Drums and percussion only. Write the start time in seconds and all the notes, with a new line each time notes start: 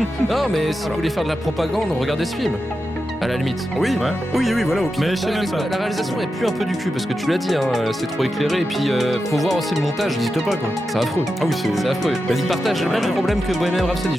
5.22 closed hi-hat
5.47 closed hi-hat
5.60 closed hi-hat
5.73 closed hi-hat
5.98 closed hi-hat
6.10 closed hi-hat
6.48 closed hi-hat
6.74 closed hi-hat
6.99 closed hi-hat
7.24 closed hi-hat
7.49 closed hi-hat
7.62 closed hi-hat
7.75 closed hi-hat
8.00 closed hi-hat
8.12 closed hi-hat
8.50 closed hi-hat
8.75 closed hi-hat
9.00 closed hi-hat
9.26 closed hi-hat
9.51 closed hi-hat
9.64 closed hi-hat
9.76 closed hi-hat
10.01 closed hi-hat
10.13 closed hi-hat
10.52 closed hi-hat
10.77 closed hi-hat
11.02 closed hi-hat
11.27 closed hi-hat
11.52 closed hi-hat
11.65 closed hi-hat
11.77 closed hi-hat
12.02 closed hi-hat
12.15 closed hi-hat
12.53 closed hi-hat
12.65 closed hi-hat
12.78 closed hi-hat
13.03 closed hi-hat
13.28 kick, closed hi-hat
13.54 closed hi-hat
13.66 closed hi-hat
13.79 kick, cross-stick, closed hi-hat
14.04 closed hi-hat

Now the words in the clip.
Non, mais si Voilà. vous voulez faire de la propagande, regardez ce film. À la limite. oui, Ouais. oui, oui, voilà. Au pire. Mais je sais Ouais, même parce que pas. La réalisation est plus un peu du cul parce que tu l'as dit, hein, c'est trop éclairé. Et puis, euh, faut voir aussi le montage. n'existe pas, quoi. C'est affreux. Ah oui, c'est C'est affreux. Ils partagent le même rien. problème que Bohemian Rhapsody.